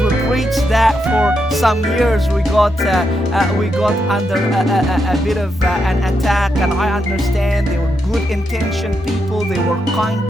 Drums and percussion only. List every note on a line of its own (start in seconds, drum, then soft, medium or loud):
0.10 ride medium
0.42 ride medium
0.57 snare medium
0.57 hi-hat pedal medium
0.57 ride medium
0.89 snare soft
0.89 ride medium
1.04 ride medium
1.36 ride soft
1.51 snare medium
1.51 hi-hat pedal medium
1.51 ride medium
1.83 ride soft
1.98 ride medium
2.30 ride medium
2.45 snare medium
2.45 hi-hat pedal medium
2.45 ride medium
2.78 ride medium
2.93 ride medium
3.25 ride medium
3.40 snare medium
3.40 hi-hat pedal medium
3.40 ride medium
3.73 ride soft
3.88 ride medium
4.20 ride soft
4.35 snare medium
4.35 hi-hat pedal medium
4.51 snare medium
4.66 snare medium
4.82 snare medium
4.97 snare medium
5.13 snare loud
5.29 snare medium
5.29 hi-hat pedal medium
5.61 kick medium
5.61 crash medium
6.08 ride soft
6.23 snare medium
6.23 hi-hat pedal medium
6.23 ride medium
6.56 snare medium
6.56 ride soft
6.71 ride medium
7.04 ride soft
7.19 snare medium
7.19 hi-hat pedal medium
7.19 ride medium
7.51 ride soft
7.66 ride medium
7.99 ride soft
8.14 snare medium
8.14 hi-hat pedal medium
8.14 ride medium
8.46 ride soft
8.60 ride medium
8.93 kick soft
8.93 ride soft
9.07 snare medium
9.07 hi-hat pedal medium
9.07 ride medium
9.40 ride soft
9.55 ride medium
9.87 snare medium
9.87 ride medium
10.02 hi-hat pedal medium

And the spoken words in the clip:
we preached that for some years, we got uh, uh, we got under a, a, a bit of uh, an attack, and I understand they were good intentioned people, they were kind